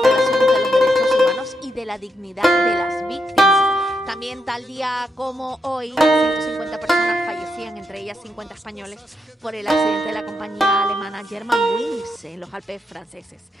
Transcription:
Already playing: G3
0.03 C3 C5
0.11 C5
0.18 C5
0.26 C5
0.33 C5
0.40 C5
0.48 C5
0.55 C5
0.65 C5
0.73 C5
0.81 C5
0.87 C5
0.96 C5
1.03 C5
1.11 C5
1.19 C5
1.27 C5
2.43 F3 F4
3.38 G4
5.97 D#3 D#4
6.89 F4
9.68 D#3 D#4
10.61 G4
11.52 A#4

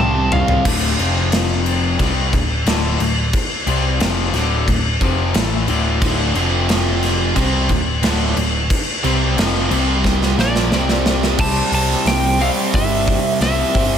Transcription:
Already playing: C2
0.00 C3 G3 C4 A5
0.32 F5, floor tom
0.48 floor tom
0.65 D1 D2 A2 D3, kick, crash
0.99 F1 F2 C3 F3, crash
1.32 snare, crash
1.66 crash
1.99 C2 C3 G3 C4, kick, crash
2.33 D1 D2 A2, kick, crash
2.66 D1 D2 A2 D3, snare, crash
2.99 D1 D2 A2, crash
3.33 kick, crash
3.67 C2 C3 G3 C4, crash
4.00 F1 F2 C3 F3, snare, crash
4.33 D1 D2 A2 D3, snare, crash
4.67 D1 D2 A2, kick, crash
5.01 F1 F2 C3 F3, kick, crash
5.34 A1 A2 E3 A3, snare, crash
5.68 D1 D2 A2 D3, crash
6.02 D1 D2 A2 D3, kick, crash
6.35 F1 F2 C3 F3, crash
6.69 snare, crash
7.03 snare, crash
7.36 C2 C3 G3 C4, kick, crash
7.69 D1 D2 A2, kick, crash
8.02 D1 D2 A2 D3, snare, crash
8.36 D1 D2 A2, crash
8.70 kick, crash
9.03 C2 C3 G3 C4, crash
9.38 F1 F2 C3 F3, snare, crash
9.71 C2 C3 G3 C4, crash
10.04 kick, snare
10.22 snare
10.37 A#1 A#2 F3 A#3 D5, snare
10.56 snare
10.71 C2 C3 G3 C4, snare
10.89 snare
11.06 snare
11.23 snare
11.38 C2 C3 G3 C4 A5, kick, crash
11.72 C2 A5, open hi-hat
11.91 snare
12.05 C2 C3 G3 C4 G5, snare, open hi-hat
12.40 C3 G3 C4 F5, open hi-hat
12.74 G1 C3 G3 C4 E5, kick, open hi-hat
13.08 kick, open hi-hat
13.40 C2 C3 G3 C4 E5, snare, open hi-hat
13.75 G1 C3 G3 C4, kick, open hi-hat

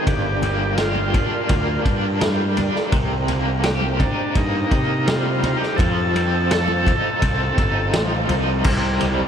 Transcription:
Already playing: A#3 G4 A#5
0.04 G1 G2 G4 A#4 D5 G5, kick, ride, low conga
0.42 A#3, ride, low conga
0.78 F4 G4, snare, ride
0.96 high conga
1.14 D4, kick, ride, low conga
1.49 D2 A#3, kick, ride
1.85 G2 D4, kick, ride
2.21 G3, snare, ride, high conga
2.57 D4, ride, high conga, low conga
2.75 snare
2.90 C2 C3 C5, kick, ride
2.94 low conga
3.28 A#3, ride, low conga
3.64 G4, snare, ride
3.81 high conga
4.00 D4 D#4, kick, ride, low conga
4.35 G2 A#3 D#4, kick, ride
4.71 C3 D#4, kick, ride
5.06 G3 F4, snare, ride, high conga
5.43 D#4, ride, high conga, low conga
5.58 G4
5.63 snare
5.76 F2 A4 A5, kick, ride, low conga
5.81 F3 F5
6.14 C4, ride, high conga
6.51 A4, snare, ride
6.68 high conga
6.86 D#4, kick, ride, low conga
7.22 C2 C4, kick, ride
7.58 G1 D#4, kick, ride
7.93 A1 F3, snare, ride, high conga
8.29 C2 D#4, ride, high conga, low conga
8.64 C2 C3 C5 D#5 G5 A#5, kick, crash
9.00 G3, ride, low conga
9.19 high conga

